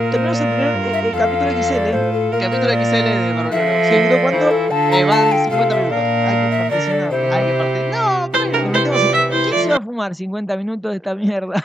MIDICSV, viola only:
0, 0, Header, 1, 2, 480
1, 0, Start_track
1, 0, Tempo, 398406
1, 1366, Time_signature, 3, 2, 24, 8
1, 7601, Tempo, 403226
1, 11722, End_track
2, 0, Start_track
2, 0, Title_t, "Viola"
2, 0, Program_c, 0, 41
2, 0, Note_on_c, 0, 70, 69
2, 399, Note_off_c, 0, 70, 0
2, 407, Note_on_c, 0, 70, 79
2, 1358, Note_on_c, 0, 69, 77
2, 1376, Note_off_c, 0, 70, 0
2, 2311, Note_off_c, 0, 69, 0
2, 2318, Note_on_c, 0, 69, 63
2, 2797, Note_on_c, 0, 70, 72
2, 2815, Note_off_c, 0, 69, 0
2, 3275, Note_off_c, 0, 70, 0
2, 3282, Note_on_c, 0, 70, 76
2, 4224, Note_off_c, 0, 70, 0
2, 4235, Note_on_c, 0, 69, 85
2, 5150, Note_off_c, 0, 69, 0
2, 5195, Note_on_c, 0, 69, 80
2, 5659, Note_off_c, 0, 69, 0
2, 5666, Note_on_c, 0, 69, 88
2, 6613, Note_off_c, 0, 69, 0
2, 6634, Note_on_c, 0, 69, 77
2, 7124, Note_on_c, 0, 70, 85
2, 7142, Note_off_c, 0, 69, 0
2, 8078, Note_off_c, 0, 70, 0
2, 8086, Note_on_c, 0, 70, 79
2, 8316, Note_on_c, 0, 69, 70
2, 8333, Note_off_c, 0, 70, 0
2, 8560, Note_off_c, 0, 69, 0
2, 8585, Note_on_c, 0, 67, 85
2, 9759, Note_off_c, 0, 67, 0
2, 10018, Note_on_c, 0, 72, 106
2, 10112, Note_off_c, 0, 72, 0
2, 10251, Note_on_c, 0, 70, 83
2, 10346, Note_off_c, 0, 70, 0
2, 10496, Note_on_c, 0, 72, 101
2, 10590, Note_off_c, 0, 72, 0
2, 10723, Note_on_c, 0, 74, 103
2, 10959, Note_off_c, 0, 74, 0
2, 10970, Note_on_c, 0, 76, 92
2, 11064, Note_off_c, 0, 76, 0
2, 11187, Note_on_c, 0, 72, 93
2, 11419, Note_off_c, 0, 72, 0
2, 11426, Note_on_c, 0, 74, 109
2, 11522, Note_off_c, 0, 74, 0
2, 11659, Note_on_c, 0, 72, 104
2, 11722, Note_off_c, 0, 72, 0
2, 11722, End_track
0, 0, End_of_file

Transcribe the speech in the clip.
terminamos el primer eh, eh, capítulo XL, Capítulo XL de Marololo, que sí. duró cuánto? Eh, van 50 minutos. Hay que particionarlo, ¿no? Hay que partir. No, por ahí Le no. metemos cin- eh, ¿Quién se va a fumar 50 minutos de esta mierda?